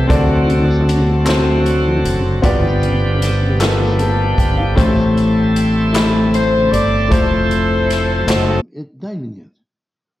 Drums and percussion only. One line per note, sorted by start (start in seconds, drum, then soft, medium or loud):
0.10 kick loud
0.10 closed hi-hat medium
0.50 closed hi-hat soft
0.89 closed hi-hat medium
1.26 snare loud
1.26 clap medium
1.26 closed hi-hat medium
1.66 closed hi-hat soft
2.05 closed hi-hat medium
2.44 kick loud
2.44 closed hi-hat medium
2.83 closed hi-hat soft
3.22 snare soft
3.22 closed hi-hat medium
3.61 snare loud
3.61 clap medium
3.61 closed hi-hat medium
3.99 closed hi-hat soft
4.38 kick medium
4.38 closed hi-hat medium
4.78 kick loud
4.78 closed hi-hat medium
5.17 closed hi-hat soft
5.56 closed hi-hat medium
5.94 snare loud
5.94 clap medium
5.94 closed hi-hat medium
6.34 closed hi-hat soft
6.74 closed hi-hat medium
7.12 kick loud
7.12 closed hi-hat medium
7.51 closed hi-hat soft
7.90 snare soft
7.90 closed hi-hat medium
8.28 snare loud
8.28 clap medium
8.28 closed hi-hat loud